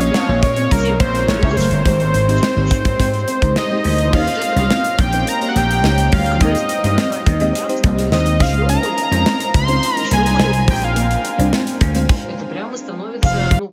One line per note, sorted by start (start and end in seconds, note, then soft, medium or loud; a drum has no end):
0.00 0.28 A#3 medium
0.00 0.28 C#4 medium
0.00 0.10 C#4 medium
0.00 0.28 F4 medium
0.00 0.29 G#4 medium
0.00 0.29 C#5 medium
0.00 0.40 C#5 medium
0.00 closed hi-hat soft
0.14 0.24 C4 medium
0.14 snare loud
0.28 0.40 A#1 medium
0.28 0.57 A#3 medium
0.28 0.57 C#4 medium
0.28 0.57 F4 medium
0.28 0.58 G#4 medium
0.28 0.58 C#5 medium
0.42 0.66 A#2 medium
0.42 0.73 C#5 loud
0.42 muted clean electric guitar stroke soft
0.42 kick medium
0.42 closed hi-hat medium
0.56 0.67 C4 medium
0.56 closed hi-hat soft
0.71 0.95 C2 medium
0.71 1.00 A#3 medium
0.71 1.00 C#4 medium
0.71 1.00 F4 medium
0.71 1.00 G#4 medium
0.71 1.00 A#4 medium
0.71 1.01 C#5 medium
0.71 kick medium
0.71 closed hi-hat medium
0.85 closed hi-hat soft
1.00 1.23 A#1 medium
1.00 1.10 A#3 medium
1.00 1.30 C5 loud
1.00 kick loud
1.00 snare soft
1.00 closed hi-hat medium
1.14 1.28 A#3 medium
1.14 1.27 C#4 medium
1.14 1.29 F4 medium
1.14 1.28 G#4 medium
1.14 1.28 C#5 medium
1.14 snare soft
1.14 closed hi-hat soft
1.28 1.40 A1 loud
1.28 1.40 A3 medium
1.28 1.40 C#4 medium
1.28 1.40 E4 medium
1.28 1.40 G#4 medium
1.28 1.58 C#5 medium
1.28 1.40 C#5 medium
1.28 snare medium
1.42 1.54 C#2 medium
1.42 1.72 A3 medium
1.42 1.72 C#4 medium
1.42 1.72 E4 medium
1.42 1.72 G#4 medium
1.42 1.72 E5 medium
1.42 kick medium
1.56 1.68 F#1 medium
1.56 1.67 A3 medium
1.56 3.56 C5 medium
1.56 open hi-hat medium
1.71 1.83 G1 medium
1.71 closed hi-hat soft
1.85 2.09 G#1 medium
1.85 1.95 G#3 medium
1.85 2.15 G#3 medium
1.85 2.15 C4 medium
1.85 2.15 D#4 medium
1.85 2.15 G4 medium
1.85 2.15 C5 medium
1.85 kick medium
1.85 closed hi-hat medium
2.00 closed hi-hat soft
2.14 2.38 G#1 medium
2.14 muted clean electric guitar stroke soft
2.14 closed hi-hat medium
2.28 2.47 G#3 medium
2.28 2.48 C4 medium
2.28 2.38 D#4 medium
2.28 2.48 D#4 medium
2.28 2.48 G4 medium
2.28 2.48 C5 medium
2.28 closed hi-hat soft
2.42 2.52 C4 medium
2.42 snare loud
2.56 2.68 G#1 medium
2.56 2.85 G#3 medium
2.56 2.86 C4 medium
2.56 2.86 D#4 medium
2.56 2.86 G4 medium
2.56 2.86 C5 medium
2.71 2.95 G#2 medium
2.71 muted clean electric guitar stroke soft
2.71 kick medium
2.71 closed hi-hat medium
2.85 2.95 G#3 medium
2.85 kick medium
2.85 closed hi-hat soft
2.99 3.23 G#2 medium
2.99 3.29 G#3 medium
2.99 3.29 C4 medium
2.99 3.29 D#4 medium
2.99 3.29 G4 medium
2.99 3.29 C5 medium
2.99 kick medium
2.99 closed hi-hat medium
3.14 closed hi-hat soft
3.28 3.38 C4 medium
3.28 closed hi-hat medium
3.42 3.54 C#2 medium
3.42 3.62 G#3 medium
3.42 3.62 C4 medium
3.42 3.62 D#4 medium
3.42 3.62 G4 medium
3.42 3.62 A#4 medium
3.42 kick medium
3.42 closed hi-hat soft
3.56 3.84 D#5 medium
3.56 snare loud
3.71 4.00 G#3 medium
3.71 4.00 C4 medium
3.71 4.00 D#4 medium
3.71 4.00 G4 medium
3.71 4.00 C5 medium
3.84 4.08 D2 medium
3.84 3.95 G#3 medium
3.84 4.13 D#5 medium
3.84 open hi-hat medium
3.98 closed hi-hat soft
4.13 4.25 D#2 medium
4.13 4.43 A#3 medium
4.13 4.43 C#4 medium
4.13 4.23 D#4 medium
4.13 4.43 D#4 medium
4.13 4.43 G4 medium
4.13 4.43 C#5 medium
4.13 5.02 F5 loud
4.13 kick medium
4.13 crash medium
4.27 closed hi-hat soft
4.42 muted clean electric guitar stroke soft
4.42 closed hi-hat medium
4.56 4.68 C2 medium
4.56 4.95 A#3 medium
4.56 4.66 C#4 medium
4.56 4.95 C#4 medium
4.56 4.95 D#4 medium
4.56 4.95 G4 medium
4.56 4.96 C#5 medium
4.56 closed hi-hat soft
4.70 4.80 C4 medium
4.70 snare loud
4.84 closed hi-hat medium
4.98 5.22 A#1 medium
4.98 5.30 G5 loud
4.98 muted clean electric guitar stroke soft
4.98 kick medium
4.98 closed hi-hat medium
5.13 5.32 A#3 medium
5.13 5.23 C4 medium
5.13 5.32 C#4 medium
5.13 5.32 D#4 medium
5.13 5.33 G4 medium
5.13 5.33 C5 medium
5.13 closed hi-hat soft
5.27 5.48 A#5 loud
5.27 closed hi-hat medium
5.41 5.70 A#3 medium
5.41 5.71 C#4 medium
5.41 5.71 D#4 medium
5.41 5.71 G4 medium
5.41 5.71 C#5 medium
5.41 closed hi-hat soft
5.49 5.59 F#5 medium
5.55 5.79 A#1 medium
5.55 5.65 A#3 medium
5.55 6.15 G5 loud
5.55 snare soft
5.55 closed hi-hat medium
5.71 closed hi-hat soft
5.84 6.08 C#2 medium
5.84 6.23 A#3 medium
5.84 6.23 C#4 medium
5.84 6.23 D#4 medium
5.84 6.23 G4 medium
5.84 6.23 C#5 medium
5.84 snare medium
5.98 closed hi-hat medium
6.12 6.36 D2 medium
6.12 6.22 G3 medium
6.12 6.44 F5 loud
6.12 kick medium
6.12 open hi-hat medium
6.26 closed hi-hat soft
6.41 6.53 D#2 loud
6.41 6.70 G#3 medium
6.41 6.51 G#3 medium
6.41 6.70 C4 medium
6.41 6.71 D#4 medium
6.41 6.71 G4 medium
6.41 6.71 C5 medium
6.41 7.56 D#5 medium
6.41 kick loud
6.41 closed hi-hat medium
6.55 closed hi-hat soft
6.69 muted clean electric guitar stroke soft
6.69 closed hi-hat medium
6.84 6.96 G2 medium
6.84 7.23 G#3 medium
6.84 7.23 C4 medium
6.84 6.94 D#4 medium
6.84 7.23 D#4 medium
6.84 7.23 G4 medium
6.84 7.23 C5 medium
6.84 closed hi-hat soft
6.98 7.08 C4 medium
6.98 snare loud
7.12 closed hi-hat medium
7.26 7.50 D#2 medium
7.26 muted clean electric guitar stroke soft
7.26 kick medium
7.26 closed hi-hat medium
7.40 7.60 G#3 medium
7.40 7.51 C4 medium
7.40 7.61 C4 medium
7.40 7.61 D#4 medium
7.40 7.61 G4 medium
7.40 7.61 D#5 loud
7.40 closed hi-hat medium
7.55 closed hi-hat medium
7.68 7.98 G#3 medium
7.68 7.98 C4 medium
7.68 7.98 D#4 medium
7.68 7.98 G4 medium
7.68 7.98 C5 medium
7.68 closed hi-hat soft
7.84 8.07 C2 medium
7.84 7.93 A#3 medium
7.84 kick loud
7.84 closed hi-hat medium
7.98 snare soft
7.98 closed hi-hat medium
8.12 8.40 D#2 loud
8.12 8.38 G#3 medium
8.12 8.40 C4 medium
8.12 8.38 D#4 medium
8.12 8.41 G4 medium
8.12 8.39 C5 medium
8.12 8.43 D#5 medium
8.12 snare medium
8.26 closed hi-hat medium
8.39 8.76 C#2 loud
8.39 8.97 G#3 medium
8.39 8.50 G#3 medium
8.39 8.97 C#4 medium
8.39 8.97 D#4 medium
8.39 8.97 F4 medium
8.39 8.97 C5 medium
8.39 8.69 F5 medium
8.39 kick loud
8.39 open hi-hat medium
8.54 closed hi-hat soft
8.69 8.79 C#4 medium
8.69 9.51 A#5 loud
8.69 closed hi-hat medium
8.83 closed hi-hat soft
8.98 muted clean electric guitar stroke soft
8.98 closed hi-hat medium
9.11 9.23 F2 medium
9.11 9.50 G#3 medium
9.11 9.21 C4 medium
9.11 9.50 C#4 medium
9.11 9.50 D#4 medium
9.11 9.50 F4 medium
9.11 9.51 C5 medium
9.11 closed hi-hat soft
9.26 9.36 C4 medium
9.26 snare loud
9.40 closed hi-hat medium
9.54 9.78 C#2 loud
9.54 9.96 C6 loud
9.54 muted clean electric guitar stroke soft
9.54 kick medium
9.54 closed hi-hat medium
9.68 9.87 G#3 medium
9.68 9.79 C4 medium
9.68 9.88 C#4 medium
9.68 9.88 D#4 medium
9.68 9.88 F4 medium
9.68 9.88 C5 medium
9.68 closed hi-hat medium
9.83 closed hi-hat medium
9.96 10.25 G#3 medium
9.96 10.26 C#4 medium
9.96 10.26 D#4 medium
9.96 10.26 F4 medium
9.96 10.26 C5 medium
9.96 10.08 A#5 loud
9.96 closed hi-hat soft
10.11 10.35 C2 medium
10.11 10.21 A#3 medium
10.11 10.65 G#5 loud
10.11 closed hi-hat medium
10.26 snare soft
10.26 closed hi-hat soft
10.38 10.63 C2 medium
10.38 10.66 G#3 medium
10.38 10.67 C#4 medium
10.38 10.68 D#4 medium
10.38 10.67 F4 medium
10.38 10.68 C5 medium
10.38 snare loud
10.53 closed hi-hat soft
10.67 11.14 A#1 loud
10.67 11.24 G#3 medium
10.67 10.78 G#3 medium
10.67 11.24 C4 medium
10.67 11.25 D4 medium
10.67 11.25 F4 medium
10.67 11.25 A#4 medium
10.67 10.86 G5 medium
10.67 kick medium
10.67 open hi-hat medium
10.82 11.40 F5 medium
10.82 closed hi-hat soft
10.96 11.06 A#3 medium
10.96 closed hi-hat medium
11.11 closed hi-hat soft
11.24 muted clean electric guitar stroke soft
11.24 closed hi-hat medium
11.37 11.50 C2 medium
11.37 11.77 G#3 medium
11.37 11.77 C4 medium
11.37 11.77 D4 medium
11.37 11.48 D4 medium
11.37 11.77 F4 medium
11.37 11.77 C5 medium
11.37 closed hi-hat medium
11.53 11.63 C4 medium
11.53 snare loud
11.67 closed hi-hat medium
11.81 12.04 D2 medium
11.81 muted clean electric guitar stroke soft
11.81 kick medium
11.81 closed hi-hat medium
11.95 12.09 G#3 medium
11.95 12.05 C4 medium
11.95 12.09 C4 medium
11.95 12.10 D4 medium
11.95 12.10 F4 medium
11.95 12.10 C5 loud
11.95 closed hi-hat medium
12.09 kick loud
12.09 crash medium
13.22 13.46 F1 medium
13.22 13.42 G3 medium
13.22 13.42 C4 medium
13.22 13.42 D#4 medium
13.22 13.32 F4 medium
13.22 13.42 F4 medium
13.22 13.42 G#4 medium
13.22 13.59 F5 loud
13.22 kick medium
13.22 crash medium
13.51 13.59 F1 loud
13.51 13.59 G3 medium
13.51 13.59 C4 medium
13.51 13.59 D#4 medium
13.51 13.59 F4 medium
13.51 13.59 G#4 medium
13.51 muted clean electric guitar stroke soft
13.51 kick medium
13.51 closed hi-hat medium